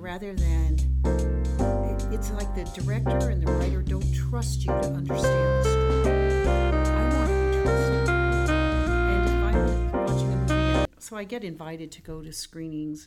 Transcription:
0.37 1.55 C2 medium
0.37 open hi-hat soft
0.78 closed hi-hat soft
1.04 1.56 F3 soft
1.04 1.57 A#3 soft
1.04 1.57 D#4 soft
1.04 1.57 A4 soft
1.04 1.57 C5 medium
1.04 open hi-hat soft
1.19 closed hi-hat soft
1.45 open hi-hat soft
1.59 2.62 G1 medium
1.59 2.72 G3 medium
1.59 2.72 C4 soft
1.59 2.73 F4 soft
1.59 2.73 A#4 soft
1.59 2.73 D5 medium
1.59 open hi-hat soft
1.99 closed hi-hat soft
2.40 closed hi-hat soft
2.66 muted upright bass stroke soft
2.66 open hi-hat soft
2.80 3.84 C2 medium
2.80 open hi-hat soft
3.06 3.19 G3 medium
3.06 3.19 C4 soft
3.06 3.20 F4 soft
3.06 3.20 A#4 soft
3.06 3.20 D5 medium
3.20 closed hi-hat soft
3.46 3.60 F3 soft
3.46 3.59 A#3 soft
3.46 3.60 D#4 soft
3.46 3.60 A4 soft
3.46 3.60 C5 medium
3.46 open hi-hat soft
3.61 snare soft
3.61 closed hi-hat soft
3.87 4.01 C#2 medium
3.87 kick soft
3.87 open hi-hat soft
4.01 4.79 C2 medium
4.01 open hi-hat soft
4.42 closed hi-hat soft
4.68 4.81 G3 medium
4.68 4.81 C4 medium
4.68 4.82 F4 medium
4.68 4.81 A#4 medium
4.68 4.82 D5 medium
4.82 5.20 C#2 medium
4.82 closed hi-hat soft
5.09 5.61 G3 medium
5.09 5.61 C4 soft
5.09 5.61 F4 soft
5.09 5.61 A#4 soft
5.09 5.61 D5 medium
5.23 6.40 C2 medium
5.23 5.61 C5 loud
5.23 open hi-hat soft
5.64 6.07 A4 medium
5.64 closed hi-hat soft
5.90 snare soft
5.90 open hi-hat soft
6.04 6.28 A3 medium
6.04 6.28 D4 medium
6.04 6.28 G4 soft
6.04 6.48 G4 medium
6.04 6.28 C5 medium
6.04 6.28 D#5 medium
6.04 closed hi-hat soft
6.30 open hi-hat soft
6.44 7.62 C2 medium
6.44 7.58 G3 medium
6.44 7.58 C4 soft
6.44 7.58 F4 soft
6.44 6.72 F4 medium
6.44 7.58 A#4 soft
6.44 7.58 D5 medium
6.44 open hi-hat soft
6.72 7.28 D#4 medium
6.85 closed hi-hat soft
7.11 open hi-hat soft
7.25 7.66 G4 medium
7.25 open hi-hat soft
7.65 8.68 C2 medium
7.65 8.78 G3 medium
7.65 8.78 C4 soft
7.65 8.78 F4 soft
7.65 8.79 A#4 soft
7.65 8.04 A#4 medium
7.65 8.78 D5 medium
7.65 open hi-hat soft
7.79 snare soft
7.93 snare soft
8.06 8.45 F4 medium
8.06 closed hi-hat soft
8.32 open hi-hat soft
8.46 8.89 D#4 medium
8.46 closed hi-hat soft
8.72 8.85 B1 medium
8.72 kick soft
8.72 open hi-hat soft
8.86 9.89 A#1 medium
8.86 9.54 F4 medium
8.86 open hi-hat soft
9.27 snare soft
9.27 closed hi-hat soft
9.53 9.66 F3 medium
9.53 9.66 A#3 medium
9.53 9.66 D#4 medium
9.53 9.67 A4 medium
9.53 9.67 C5 medium
9.53 kick soft
9.53 open hi-hat soft
9.67 open hi-hat soft
9.93 10.45 G3 medium
9.93 10.45 C4 medium
9.93 10.46 F4 medium
9.93 10.46 A#4 medium
9.93 10.46 D5 medium
9.93 muted upright bass stroke soft
10.07 10.85 C2 medium
10.07 open hi-hat soft
10.48 10.85 D#4 medium
10.48 closed hi-hat soft
10.74 10.85 G3 medium
10.74 10.85 C4 medium
10.74 10.85 F4 medium
10.74 10.85 A#4 medium
10.74 10.85 D5 medium
10.74 open hi-hat soft

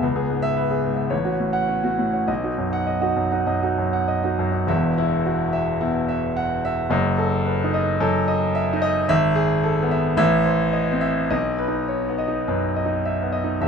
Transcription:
0.03 1.09 C#2 medium
0.03 0.24 B4 medium
0.16 0.38 B3 medium
0.16 0.38 G#4 medium
0.30 0.52 G#2 medium
0.42 0.65 E5 loud
0.57 0.79 B4 medium
0.71 0.93 B3 medium
0.71 0.93 G#4 medium
0.84 1.06 G#2 medium
0.96 1.11 B3 medium
0.96 1.11 E5 medium
1.10 2.24 A1 medium
1.10 1.34 C#5 medium
1.25 1.48 C#4 medium
1.25 1.48 F#4 medium
1.39 1.63 A2 medium
1.53 1.77 F#5 medium
1.68 1.92 C#4 medium
1.68 1.92 C#5 medium
1.84 1.97 A2 medium
1.84 2.08 F#4 medium
1.98 2.22 A2 medium
2.13 2.28 C#4 medium
2.13 2.29 F#5 medium
2.28 3.45 B1 medium
2.28 2.53 D#5 medium
2.44 2.68 D#4 medium
2.44 2.68 F#4 medium
2.58 2.83 F#2 medium
2.73 2.97 F#5 medium
2.87 3.12 D#5 medium
3.01 3.26 D#4 medium
3.01 3.27 F#4 medium
3.16 3.41 F#2 medium
3.31 3.57 D#4 medium
3.31 3.57 F#5 medium
3.47 3.72 F#2 medium
3.47 3.72 D#5 medium
3.63 3.88 D#4 medium
3.63 3.88 F#4 medium
3.78 4.03 F#2 medium
3.93 4.18 F#5 medium
4.08 4.33 D#5 medium
4.24 4.48 D#4 medium
4.24 4.48 F#4 medium
4.39 4.63 F#2 medium
4.52 4.68 D#4 medium
4.52 4.68 F#5 medium
4.67 5.76 E1 loud
4.67 5.77 E2 loud
4.67 5.14 E5 medium
4.98 5.43 E4 medium
5.26 5.53 F#4 medium
5.53 5.97 E5 medium
5.81 6.10 B2 medium
5.81 6.25 E4 medium
6.09 6.53 E5 medium
6.37 6.64 F#5 medium
6.65 6.91 E5 loud
6.90 7.97 F#1 medium
6.90 7.97 F#2 loud
6.90 7.34 D#5 medium
7.18 7.62 A4 medium
7.45 7.73 B4 medium
7.64 7.93 D#4 medium
7.74 8.17 D#5 medium
8.00 9.06 F#2 medium
8.00 8.44 A4 medium
8.28 8.71 D#5 medium
8.55 8.82 E5 medium
8.73 9.02 D#4 loud
8.82 9.09 D#5 loud
9.09 10.14 G#1 loud
9.09 9.52 E5 loud
9.35 9.79 G#4 medium
9.63 9.90 A4 medium
9.82 10.11 B3 medium
9.91 10.16 E5 medium
10.17 11.27 A1 loud
10.17 10.62 E5 loud
10.45 10.90 C5 medium
10.73 11.01 D#5 medium
10.92 11.22 C4 medium
11.01 11.30 E5 loud
11.30 12.43 B1 medium
11.30 11.76 D#5 medium
11.58 12.05 B4 medium
11.68 12.00 D#4 medium
11.88 12.17 C#5 medium
12.09 12.39 B3 medium
12.18 12.64 D#5 medium
12.28 12.59 D#4 medium
12.48 12.78 F#2 medium
12.48 12.93 B4 medium
12.76 13.21 D#5 medium
12.86 13.15 D#4 medium
13.05 13.33 E5 medium
13.22 13.53 B3 medium
13.32 13.61 D#5 medium
13.44 13.62 D#4 medium
13.61 13.68 E1 medium
13.61 13.68 E2 medium
13.61 13.68 E5 medium

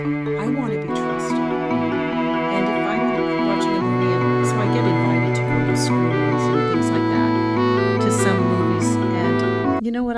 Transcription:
0.00 0.90 D3 medium
0.05 0.17 D4 medium
0.26 0.38 A4 medium
0.46 0.59 D4 medium
0.68 0.80 A4 medium
0.87 3.78 E3 medium
0.87 3.82 E3 medium
0.87 9.60 B3 medium
0.87 1.01 B3 medium
0.87 3.77 F#4 medium
0.87 1.32 F#4 medium
1.10 1.22 F#4 medium
1.30 1.43 B3 medium
1.30 1.52 E4 medium
1.50 1.72 D4 medium
1.50 1.63 F#4 medium
1.70 1.84 B3 medium
1.70 1.90 E4 medium
1.91 2.14 D4 medium
1.91 2.05 F#4 medium
2.12 2.25 B3 medium
2.12 2.97 E4 medium
2.34 2.46 F#4 medium
2.56 2.68 B3 medium
2.76 2.89 F#4 medium
2.96 3.10 B3 medium
2.96 3.18 F#4 medium
3.16 3.83 E4 loud
3.16 3.30 F#4 medium
3.39 3.51 B3 medium
3.59 3.72 F#4 medium
3.80 6.74 B2 medium
3.80 6.70 D3 medium
3.80 3.93 B3 medium
3.80 4.67 F#4 loud
3.80 9.61 A4 medium
4.02 4.14 F#4 medium
4.21 4.34 B3 medium
4.43 4.56 F#4 medium
4.64 4.77 B3 medium
4.64 5.21 E4 medium
4.85 4.98 F#4 medium
5.06 5.18 B3 medium
5.27 5.39 F#4 medium
5.47 5.60 B3 medium
5.47 5.91 D4 medium
5.69 5.81 F#4 medium
5.90 6.02 B3 medium
5.90 6.10 F#4 medium
6.11 6.23 F#4 medium
6.11 6.33 G4 medium
6.32 6.44 B3 medium
6.32 6.56 F#4 medium
6.53 6.65 F#4 medium
6.53 6.76 A4 loud
6.72 9.66 A2 medium
6.72 9.80 E3 medium
6.72 6.86 B3 medium
6.72 7.58 E4 loud
6.95 7.07 F#4 medium
7.16 7.28 B3 medium
7.36 7.48 F#4 medium
7.56 7.69 B3 medium
7.56 7.79 F#4 loud
7.77 7.90 F#4 medium
7.77 7.98 G4 loud
7.97 8.10 B3 medium
7.97 8.17 A4 medium
8.18 8.31 F#4 medium
8.18 8.40 G4 medium
8.39 8.52 B3 medium
8.39 8.82 F#4 medium
8.61 8.73 E4 medium
8.81 8.94 B3 medium
8.81 9.22 E4 medium
9.02 9.15 F#4 medium
9.23 9.36 B3 medium
9.23 9.66 G4 medium
9.44 9.56 F#4 medium
9.63 9.80 F#2 medium
9.63 9.80 A3 medium
9.63 9.77 C#4 medium
9.63 9.80 F#4 medium

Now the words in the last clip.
I want to be trusted. Mm-hmm. And if I'm watching a movie, and so I get invited to go to screenings and things like that, to some movies, and you know what?